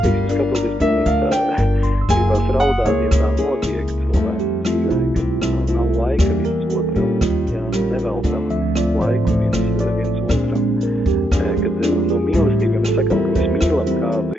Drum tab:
HH |xxxxxxxx|xxxxxxxx|xxxxxxxx|xxxxxxxx|
SD |--r--r--|r---r-r-|--r--r--|r---r-r-|
BD |o--oo--o|o--oo--o|o---o---|o---o---|

HH |xxxxxxxx|xxxxxxxx|xxxxxxxx|
SD |--r--r--|r---r-r-|--r--r--|
BD |o---o---|o--oo---|o---o---|